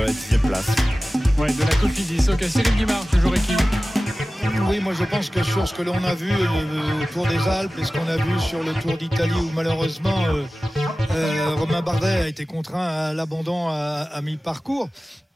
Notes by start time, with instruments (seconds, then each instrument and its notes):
0.08 open hi-hat, ride, high conga
0.21 closed hi-hat
0.31 acid bass A2, kick, closed hi-hat, ride
0.44 acid bass D3, closed hi-hat, high conga
0.55 open hi-hat, ride
0.67 acid bass A2, closed hi-hat
0.78 acid bass A2, kick, clap, closed hi-hat, ride, high conga
0.91 acid bass A1, closed hi-hat
1.02 open hi-hat, ride
1.14 closed hi-hat, high conga
1.25 acid bass A2, kick, closed hi-hat, ride
1.38 acid bass D3, closed hi-hat
1.48 open hi-hat, ride, high conga
1.61 acid bass A2, clap, closed hi-hat
1.72 acid bass A2, kick, clap, closed hi-hat, ride
1.85 acid bass A1, closed hi-hat, high conga
1.95 open hi-hat, ride
2.08 closed hi-hat
2.19 acid bass A2, kick, closed hi-hat, ride, high conga
2.32 acid bass D3, closed hi-hat
2.42 open hi-hat, ride
2.55 acid bass A2, closed hi-hat, high conga
2.66 acid bass A2, kick, clap, closed hi-hat, ride
2.79 acid bass A1, closed hi-hat
2.89 clap, open hi-hat, ride, high conga
3.02 closed hi-hat
3.12 acid bass A2, kick, closed hi-hat, ride
3.25 acid bass D3, closed hi-hat, high conga
3.36 kick, snare, open hi-hat, ride
3.49 acid bass A3, open hi-hat
3.59 acid bass A2, kick, snare, clap, closed hi-hat, ride, high conga
3.72 acid bass A2, snare, closed hi-hat
3.83 open hi-hat, ride
3.96 snare, closed hi-hat, high conga
4.06 acid bass A2, crash
4.19 acid bass D3
4.42 acid bass A2
4.53 acid bass A2
4.66 acid bass A1
5.00 acid bass A2
5.13 acid bass D3
5.36 acid bass A2
5.47 acid bass A2
5.60 acid bass A1
5.94 acid bass A2
6.06 acid bass D3
6.30 acid bass A2
6.41 acid bass A2
6.53 acid bass A1
6.87 acid bass A2
7.00 acid bass D3
7.24 acid bass A2
7.34 acid bass A2
7.47 acid bass A1
7.81 acid bass A2
7.94 acid bass D3
8.18 acid bass A2
8.28 acid bass A2
8.41 acid bass A1
8.75 acid bass A2
8.88 acid bass D3
9.11 acid bass A2
9.22 acid bass A2
9.35 acid bass A1
9.69 acid bass A2
9.82 acid bass D3
10.05 acid bass A2
10.16 acid bass A2
10.28 acid bass A1
10.62 acid bass A2
10.75 acid bass D3
10.86 acid bass C4
10.99 acid bass A2
11.09 acid bass G2
11.22 acid bass G3
11.46 acid bass A2
11.56 acid bass A2
11.69 acid bass D3
11.93 acid bass A2
12.03 acid bass A2
12.16 acid bass A1